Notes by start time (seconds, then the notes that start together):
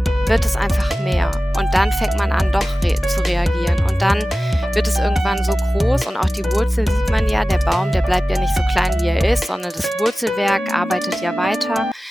0.06 F#1 B4, kick, closed hi-hat
0.27 F#1 C#5, kick, closed hi-hat
0.38 F#1, kick
0.48 closed hi-hat
0.70 F#1 D5, kick, closed hi-hat
0.80 closed hi-hat
0.90 C#3 E5, snare, clap, closed hi-hat
1.12 F#1, kick
1.23 D5
1.33 closed hi-hat
1.55 G5, closed hi-hat
1.76 F#1 F#5, kick, closed hi-hat
1.97 closed hi-hat
2.04 C#2 E5, closed hi-hat
2.11 closed hi-hat
2.18 closed hi-hat
2.39 F#1 D5, kick, closed hi-hat
2.61 snare, clap, closed hi-hat
2.82 F#1, kick, closed hi-hat
2.89 closed hi-hat
2.97 closed hi-hat
3.03 C#5, closed hi-hat
3.11 A1, closed hi-hat
3.18 closed hi-hat
3.25 snare, clap
3.30 F#1
3.46 B1 B4, kick, closed hi-hat
3.67 D2 C#5, kick, closed hi-hat
3.78 F#2, kick
3.89 closed hi-hat
3.99 B2
4.09 B1 D5, kick, closed hi-hat
4.21 closed hi-hat
4.31 B2 E5, snare, clap, closed hi-hat
4.53 B1, kick
4.63 D5
4.73 closed hi-hat
4.95 G5, closed hi-hat
5.16 B1 F#5, kick, closed hi-hat
5.38 closed hi-hat
5.45 E5, closed hi-hat
5.52 closed hi-hat
5.59 closed hi-hat
5.80 B2 D5, kick, closed hi-hat
6.01 snare, clap, closed hi-hat
6.23 B1, kick, closed hi-hat
6.30 closed hi-hat
6.37 closed hi-hat
6.44 B4, closed hi-hat
6.51 closed hi-hat
6.55 closed hi-hat
6.58 closed hi-hat
6.87 F#1 B4, kick, closed hi-hat
7.08 F#1 C#5, kick, closed hi-hat
7.18 F#1, kick
7.29 closed hi-hat
7.50 F#1 D5, kick, closed hi-hat
7.61 closed hi-hat
7.72 C#3 E5, snare, clap, closed hi-hat
7.93 F#1, kick
8.04 D5
8.14 closed hi-hat
8.35 G5, closed hi-hat
8.56 F#1 F#5, kick, closed hi-hat
8.78 closed hi-hat
8.85 C#2 E5, closed hi-hat
8.92 closed hi-hat
8.99 closed hi-hat
9.20 F#1 D5, kick, closed hi-hat
9.42 snare, clap, closed hi-hat
9.63 closed hi-hat
9.70 closed hi-hat
9.77 closed hi-hat
9.84 C#5, closed hi-hat
9.92 closed hi-hat
9.99 closed hi-hat
10.06 snare, clap
10.27 A3 B3 D4 B4, closed hi-hat
10.48 C#5, closed hi-hat
10.70 closed hi-hat
10.90 D5, closed hi-hat
11.02 closed hi-hat
11.12 E5, snare, clap, closed hi-hat
11.44 D5
11.54 closed hi-hat
11.76 G5, closed hi-hat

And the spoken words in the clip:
wird es einfach mehr. Und dann fängt man an, doch re zu reagieren. Und dann wird es irgendwann so groß und auch die Wurzel sieht man ja, der Baum, der bleibt ja nicht so klein, wie er ist, sondern das Wurzelwerk arbeitet ja weiter.